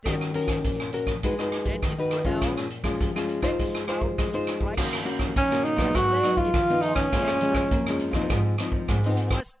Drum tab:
CC |----------------|----------------|x---------------|----------------|
HH |x-xxx-xxx-xxx-xx|xxx-x-x-xxx-x-x-|--x-x-x-xxxxxxx-|x-xxxxx-x-x-xxx-|
SD |rr-r-r-r-rr-r-r-|rr-r-r-r-rr-r-r-|rr-r-r-rr-r-r--r|rr-r-r-rr-r-r--r|
BD |o--oo--oo--oo--o|o--oo--oo--oo--o|o--oo--oo--oo--o|o--oo--oo--oo--o|